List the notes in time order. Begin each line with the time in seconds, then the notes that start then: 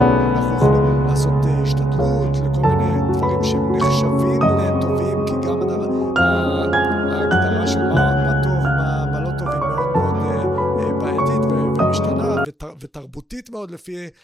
Already playing: B1 B3 G#4 D5 F#5
0.61 C#2 G#3 G#4 C#5 F#5
1.98 C#2 G#4 C#5 F5
2.63 F#2 A4 A5
2.79 A3
2.95 C#4
3.09 F#4
3.23 B4 B5
3.40 A3
3.54 C#4
3.70 F#4
3.81 C#3 C#5 C#6
3.97 A3
4.12 C#4
4.27 F#4
4.41 F#2 D#5 D#6
4.59 G#3
4.72 C4
4.89 G#4
5.17 G#3
5.30 C4
5.46 G#4
5.61 F#3
5.75 G#3
5.89 C4
6.01 G#4
6.16 F2 F5 F6
6.31 G#3
6.46 C#4
6.61 G#4
6.73 G#5 G#6
6.90 G#3
7.03 C#4
7.19 G#4
7.31 F#2 F#5 F#6
7.50 A3
7.66 C#4
7.82 F#4
7.93 C#2 G#3 C#4 G#4 F#6
7.98 F#5
8.65 F5 F6
9.46 D5 D6
9.61 C#5 C#6
9.78 B4 B5
9.95 F#2 A4 A5
10.12 A3
10.29 C#4
10.44 F#4
10.58 B4 B5
10.76 A3
10.89 C#4
11.05 F#4
11.18 C#3 C#5 C#6
11.36 A3
11.49 C#4
11.65 F#4
11.79 F#2 D#5 D#6
11.94 G#3
12.08 C4
12.23 G#4
12.37 F5 F6